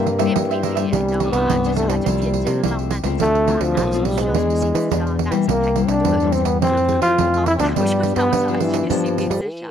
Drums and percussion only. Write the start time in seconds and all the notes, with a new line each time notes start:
0.07 pandeiro
0.19 pandeiro
0.36 pandeiro
0.51 pandeiro
0.63 pandeiro
0.77 pandeiro
0.93 pandeiro
1.08 pandeiro
1.20 pandeiro
1.33 pandeiro
1.50 pandeiro
1.64 pandeiro
1.76 pandeiro
1.90 pandeiro
2.06 pandeiro
2.22 pandeiro
2.34 pandeiro
2.47 pandeiro
2.64 pandeiro
2.79 pandeiro
2.91 pandeiro
3.04 pandeiro
3.20 pandeiro
3.35 pandeiro
3.48 pandeiro
3.61 pandeiro
3.77 pandeiro
3.93 pandeiro
4.05 pandeiro
4.18 pandeiro
4.34 pandeiro
4.50 pandeiro
4.62 pandeiro
4.75 pandeiro
4.91 pandeiro
5.07 pandeiro
5.19 pandeiro
5.32 pandeiro
5.49 pandeiro
5.63 pandeiro
5.76 pandeiro
5.88 pandeiro
6.05 pandeiro
6.20 pandeiro
6.32 pandeiro
6.45 pandeiro
6.62 pandeiro
6.77 pandeiro
6.89 pandeiro
7.02 pandeiro
7.18 pandeiro
7.34 pandeiro
7.46 pandeiro
7.59 pandeiro
7.76 pandeiro
7.91 pandeiro
8.03 pandeiro
8.16 pandeiro
8.33 pandeiro
8.48 pandeiro
8.60 pandeiro
8.74 pandeiro
8.90 pandeiro
9.06 pandeiro
9.18 pandeiro
9.31 pandeiro